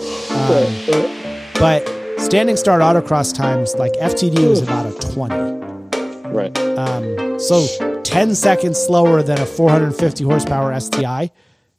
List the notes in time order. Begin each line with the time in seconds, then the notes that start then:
0.00 D2, downlifter
0.29 A3 D4 F4 A4 F5
0.61 A2
0.92 A3 D4 F4 A4 D5, snare
1.24 D2 D5
1.55 A3 D4 F4 A4 C5, snare
1.86 A2, cross-stick, snare
2.03 A4
2.17 A3 D4 F4 A4
2.34 C5
2.49 A#2
2.80 A#3 D4 F4 A4 D5
3.12 F2
3.42 A#3 D4 F4 A#4 C5
3.74 A#2 C5
4.04 A#3 D4 F4 A#4
4.36 F2, cross-stick, snare
4.67 A#3 D4 F4 A4
4.99 C3
5.30 C4 D#4 G4 A#4 D#5
5.62 G2
5.92 C4 D#4 G4 A#4 D5, snare
6.24 C3 D5
6.55 C4 D#4 G4 A#4 C5, snare
6.86 G2, cross-stick, snare
7.03 A#4
7.17 C4 D#4 G4 C5
7.35 C5
7.49 G2
7.80 A#3 D4 G4 A4 D5
8.12 D2, snare
8.42 A#3 D4 G4 C5
8.74 G2 C5
9.05 A#3 D4 G4 A#4
9.36 D2, cross-stick, snare
9.67 A#3 D4 G4 A4
9.99 D2, kick
10.30 A3 D4 F4 A4 F5
10.47 kick
10.62 A2
10.92 A3 D4 F4 A4 D5, snare